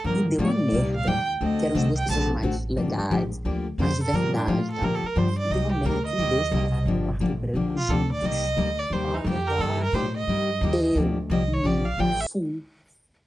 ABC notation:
X:1
M:4/4
L:1/16
Q:"Swing" 1/4=176
K:Gm
V:1 name="Violin"
B2 z2 d6 f2 g2 z2 | e6 g2 a2 z6 | z12 c2 A2 | B2 D2 F2 A2 (3B2 A2 B2 c2 d2 |
e2 G2 B2 e8- e2 | z8 z2 F2 A2 d2 | e6 d2 c2 E2 G2 B2 | A2 B2 c2 e8- e2 |
z4 e2 ^c2 d2 f2 g2 =e2 |]
V:2 name="Steel-string acoustic guitar"
[D,F,B,DG]2 z2 [D,F,B,DG] z3 [C,G,B,EG]2 z2 [C,G,B,EG] z3 | [D,A,C^FA]2 z2 [D,A,CFA] z3 [D,A,CFA]2 z2 [D,A,CFA] z3 | [D,F,B,DG]2 z2 [D,F,B,DG] z3 [D,F,B,DG]2 z2 [D,F,B,DG] z3 | [D,F,B,DG]2 z2 [D,F,B,DG] z3 [D,F,B,DG]2 z2 [D,F,B,DG] z3 |
[C,G,B,EG]2 z2 [C,G,B,EG] z3 [C,G,B,EG]2 z2 [C,G,B,EG] z3 | [D,F,B,DG]2 z2 [D,F,B,DG] z3 [D,F,B,DG]2 z2 [D,F,B,DG] z3 | [C,G,B,EG]2 z2 [C,G,B,EG] z3 [C,G,B,EG]2 z2 [C,G,B,EG] z3 | [C,G,B,EG]2 z2 [C,G,B,EG] z3 [C,G,B,EG]2 z2 [C,G,B,EG] z3 |
[D,F,B,DG]2 z2 [D,F,B,DG] z3 [D,F,B,DG]2 z2 [D,F,B,DG] z3 |]
V:3 name="Upright bass" clef=bass
G,,4 A,,4 C,,4 E,,4 | D,,4 C,,4 B,,,4 A,,,4 | G,,,2 z2 B,,,4 D,,4 F,,4 | G,,4 A,,4 B,,2 z2 G,,4 |
C,,4 D,,4 E,,4 C,,4 | G,,,4 A,,,4 B,,,2 z2 D,,4 | C,,4 D,,4 E,,4 F,,4 | G,,4 A,,4 G,,4 E,,4 |
D,,4 C,,4 B,,,4 A,,,4 |]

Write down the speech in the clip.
E deu uma merda, que eram as duas pessoas mais legais, mais de verdade e tal. E deu uma merda que os dois vararam no quarto branco juntos. Ah, é verdade. Eu me fu,